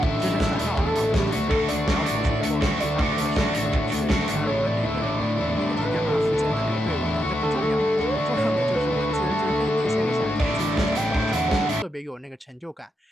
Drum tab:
HH |-x-x-x-x|-x-x-x-x|-x-x-x-x|--------|
SD |--o---o-|--o---o-|--o---o-|--------|
BD |o-o-o-o-|o-o-o-o-|o-o-o-o-|--------|

HH |--------|--------|--------|-x-x-x-x|
SD |--------|--------|--------|--o---o-|
BD |--------|--------|--------|o-o-o-o-|